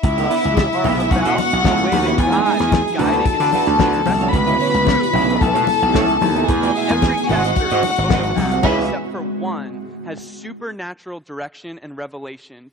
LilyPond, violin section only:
\new Staff \with { instrumentName = "Violin section" } { \time 4/4 \key cis \minor \tempo 4 = 112 <e' e''>2 <fis' fis''>2 | <gis' gis''>4. <a' a''>2~ <a' a''>8 | <b' b''>2 <a' a''>2 | <gis' gis''>4. <fis' fis''>2~ <fis' fis''>8 |
<cis' b' e''>8 r2. r8 | }